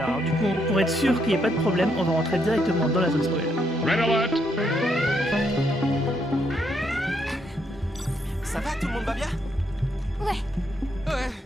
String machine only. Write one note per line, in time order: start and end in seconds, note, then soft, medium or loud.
0.00 4.53 E2 medium
0.00 4.53 E3 medium
0.00 4.53 G4 medium
0.00 4.53 B4 medium
4.57 6.55 C#2 medium
4.57 6.55 C#3 medium
4.57 6.55 F4 medium
4.57 6.55 B4 medium
6.58 11.30 C#3 medium
6.58 11.30 F#3 medium
6.58 11.30 A3 medium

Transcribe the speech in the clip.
Alors du coup, pour être sûr qu'il n'y ait pas de problème, on va rentrer directement dans la zone spoiler. Red alert Ça va, tout le monde va bien? Ouais, Ouais.